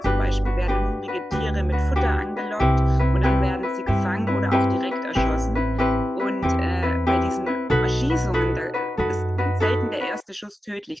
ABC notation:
X:1
M:4/4
L:1/8
Q:"Swing" 1/4=94
K:G
V:1 name="Ukulele"
[DFGB] [DFB] [DFGB] [DFB] [DFGB] [DFB] [DFGB] [DFB] | [K:C] [CEGB] [CEB] [CEGB] [CEB] [CEGB] [CEB] [CEGB] [CEB] | [CEGB] [CEB] [CEGB] [CEB] [CEGB] [CEB] [CEGB] [CEB] | [^D^FAB] [DFB] [DFAB] [DFB] [DFAB] [DFB] [DFAB] [DFB] |]
V:2 name="Upright bass" clef=bass
G,,,4 D,,4 | [K:C] C,,4 G,,4 | A,,,4 E,,4 | B,,,4 ^F,,4 |]